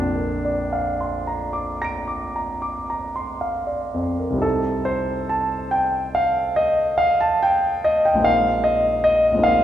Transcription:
grand piano
Already playing: A#1 F2 D4
0.15 A#4
0.45 D5
0.73 F5
1.01 C6
1.27 A#5
1.53 D6
1.82 A#5 A#6 D7
2.07 D6
2.36 A#5
2.62 D6
2.90 A#5
3.16 C6
3.41 F5
3.67 D5
3.94 F2
4.19 A#4
4.30 C2 G3
4.35 C4 D#4
4.41 G4 A4
4.85 C5
5.29 A5
5.71 G5
6.15 F5
6.56 D#5
6.98 F5
7.21 A5
7.43 G5
7.84 D#5
8.05 G5
8.13 A#1 G#3
8.19 C4 D#4
8.23 A#4 F5
8.64 D#5
9.04 D#5
9.32 A#1 G#3
9.37 C4 D#4
9.42 A#4 F5

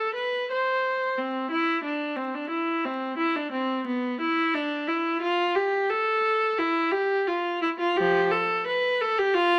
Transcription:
viola
Already playing: A4
0.15 B4
0.51 C5
1.18 C4
1.51 E4
1.84 D4
2.16 C4
2.34 D4
2.50 E4
2.85 C4
3.17 E4
3.35 D4
3.52 C4
3.87 B3
4.21 E4
4.54 D4
4.87 E4
5.21 F4
5.55 G4
5.90 A4
6.58 E4
6.92 G4
7.27 F4
7.62 E4
7.79 F4
7.96 F3 G4
8.31 A4
8.67 B4
9.01 A4
9.18 G4
9.34 F4

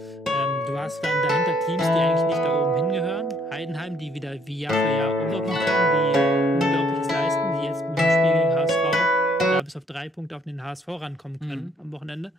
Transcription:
guzheng
Already playing: A2 A4
0.26 C#5
1.04 B4
1.29 A4
1.79 E3 E4
2.32 B3
4.69 A2 A4
5.34 F#4
5.48 B5 C#6
5.53 F#5 A5
5.60 C#5 E5
5.67 B4
6.14 C#3 C#5
6.61 A4
7.09 E4
7.97 E3 E5
8.69 C#5
8.93 B4
9.40 F#3 F#4

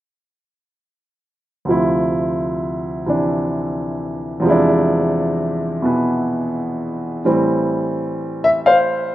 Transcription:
grand piano
1.65 D2 C3 F3
1.70 E4
3.06 C3 E3 D4
4.40 E2 C3
4.44 F3 G#3
4.49 D4 E4
5.82 B2 E3 B3
7.25 A2 E3 G3 C4
8.44 E5
8.66 C5 F5

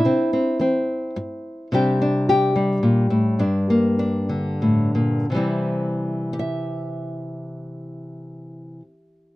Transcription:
nylon-string guitar
Already playing: E4
0.05 C3 C4
0.33 C4
0.59 E3 C4
1.16 G2
1.72 C3 G3 D4 G4
2.01 D4
2.29 G4
2.56 G3
2.83 A#2
3.10 A2
3.39 G2 D4
3.70 A#3
3.99 D4
4.29 D3
4.62 A2
4.95 A#2
5.30 C3 E3
5.34 G3 C4 E4
6.33 G4
6.39 E5

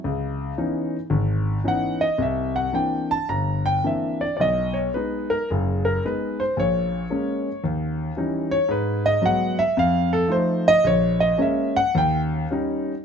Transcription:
grand piano
0.04 C#2
0.58 E3 B3 C#4 D#4
1.10 G#1
1.64 E3 B3 C#4 D#4 F#5
2.01 D#5
2.18 C2 E5
2.56 F#5
2.72 E3 A#3 C4 D4 G5
3.11 A5
3.29 G1 A#5
3.66 G5
3.84 E3 A#3 C4 D4 E5
4.21 D5
4.37 B1 D5
4.41 D#5
4.74 C#5
4.94 G#3 B3 D#4 B4
5.30 A#4
5.50 F#1 G#4
5.85 A#4
6.05 G#3 B3 D#4 B4
6.40 C5
6.57 A#1 A#2 C#5
7.10 G#3 A#3 C#4
7.64 D#2
8.17 E3 G3 C#4 D#4
8.51 C#5
8.69 G#2 B4
9.06 D#5
9.22 F#3 G#3 B3 F#5
9.59 E5
9.77 F2 F5
10.13 A4
10.28 F3 A3 D#4 C5
10.68 D#5
10.84 A#1 C#5
11.20 D#5
11.38 G#3 A#3 C#4
11.42 E5
11.76 F#5
11.95 D#2 G5
12.51 G3 C#4 D#4

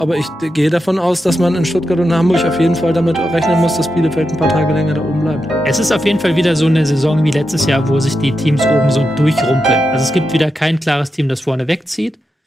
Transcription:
grand piano
Already playing: G#3 B3 C#4 E4
0.13 G#5 B5
0.19 C#6 E6
1.27 F1 F2
1.55 C3
1.83 F3
2.08 A3
2.34 C4 A4 C5 F5
2.64 E4
2.91 F4
3.15 E4 G5
3.42 A3 E5 F5 A5
3.69 F3
3.96 C3
4.20 F3
4.42 G#1 G#2 C5 D#5 G#5
4.72 G#3
4.98 D#3
5.25 A#3
5.50 C4 A#4 C5 D#5
5.78 D#4
6.03 C4
6.30 D#4
6.56 A#3
6.81 D#3
7.09 G#3
7.34 D#3
7.59 A1 A2
7.86 E3
8.11 A3
8.38 C4
8.59 A3 A4 C5 E5
8.87 E4
9.14 C4
9.38 E4 F5
9.64 C4 C5 E5 G5
9.92 A3
10.18 E3

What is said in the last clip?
Aber ich gehe davon aus, dass man in Stuttgart und Hamburg auf jeden Fall damit rechnen muss, dass Bielefeld ein paar Tage länger da oben bleibt. Es ist auf jeden Fall wieder so eine Saison wie letztes Jahr, wo sich die Teams oben so durchrumpeln. Also es gibt wieder kein klares Team, das vorne wegzieht.